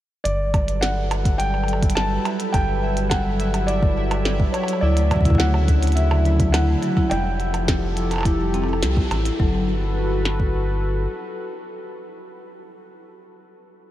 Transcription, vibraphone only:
4.83 E4
4.97 A3
5.11 F#3
5.25 E4
5.40 A3
6.25 F#3
6.54 E4
6.68 A3
6.83 F#3
6.97 E4
7.11 G3
7.97 F3
8.25 E4
8.40 G3
8.54 C4
8.68 E4
8.83 G3
9.11 E4
9.25 E4
9.40 F#3

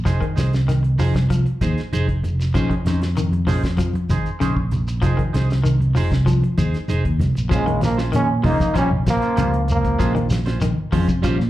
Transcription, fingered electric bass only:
0.06 F1
0.37 C2
0.98 F1
1.15 C2
1.62 D#2
1.92 F1
2.55 A#1
2.85 F2
3.47 A#1
3.64 F2
4.10 G#1
4.41 A#1
5.03 F1
5.34 C2
5.97 F1
6.12 C2
6.58 D#2
6.90 F1
7.06 D#2
7.21 C2
7.37 A#1
7.52 A#1
8.14 A#2
8.45 C#2
8.76 A#1
8.92 A#1
9.06 A#1
9.38 C#2
10.00 A#1
10.62 A#1
10.78 muted fingered electric bass stroke
10.93 F2
11.24 A#1
11.39 A#2

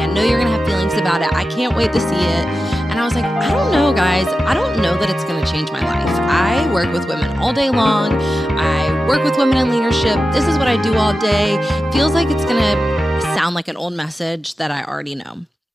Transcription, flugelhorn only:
0.17 C5
0.69 A#4
1.70 D#4
1.96 D#4
4.27 D#5
4.78 C#5
5.81 F4
6.07 F4
8.13 A#4
8.64 C#5
9.15 C5
9.66 A#4
10.17 G#4
10.93 G4
11.19 G#4
11.45 C5
12.48 C5
12.98 A#4
13.24 G4

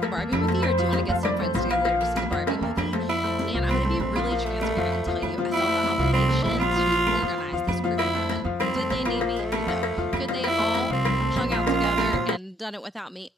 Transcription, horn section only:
0.33 A3 A4
0.64 C4 C5
0.93 C4 C5
1.08 F4 F5
1.23 D4 D5
1.40 C4 C5
1.55 C4 C5
1.70 F4 F5

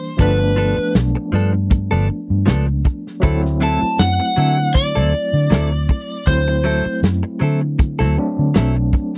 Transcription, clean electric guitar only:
0.19 F3 B3 D4 A4
0.40 muted clean electric guitar stroke
0.56 F3 B3 D4 A4
0.77 muted clean electric guitar stroke
1.15 muted clean electric guitar stroke
1.32 F3 B3 D4 A4
1.53 muted clean electric guitar stroke
1.71 muted clean electric guitar stroke
1.91 F3 B3 D4 A4
2.08 muted clean electric guitar stroke
2.46 F3 B3 D4 A4
2.67 muted clean electric guitar stroke
2.85 muted clean electric guitar stroke
3.22 F#3 C4 E4 A4
3.43 muted clean electric guitar stroke
3.60 F#3 C4 E4 A4
4.20 muted clean electric guitar stroke
4.36 F#3 C4 E4 A4
4.58 muted clean electric guitar stroke
4.75 muted clean electric guitar stroke
4.95 F#3 C4 E4 A4
5.13 muted clean electric guitar stroke
5.50 F#3 C4 E4 A4
5.89 muted clean electric guitar stroke
6.48 muted clean electric guitar stroke
6.64 F#3 C4 E4 A4
6.85 muted clean electric guitar stroke
7.23 muted clean electric guitar stroke
7.40 F#3 C4 E4 A4
7.61 muted clean electric guitar stroke
7.79 muted clean electric guitar stroke
7.99 F#3 C4 E4 A4
8.17 muted clean electric guitar stroke
8.54 F#3 C4 E4 A4
8.76 muted clean electric guitar stroke
8.93 muted clean electric guitar stroke

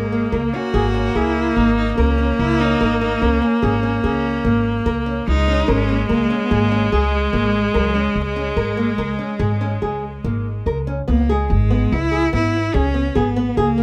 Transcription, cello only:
Already playing: G#3
0.34 A#3
0.55 F#4
1.16 E4
1.57 D#4
1.77 D#4
1.97 C#4
2.40 E4
2.61 D#4
3.02 D#4
3.22 C#4
3.42 A#3
3.64 C#4
4.05 C#4
5.28 D#4
5.68 C#4
6.09 A#3
6.44 B3
6.49 A#3
6.92 G#3
7.33 G#3
7.75 F#3
7.95 G#3
11.10 A#3
11.31 G#3
11.51 G#3
11.93 E4
12.34 E4
12.74 C#4
13.16 B3
13.55 A#3

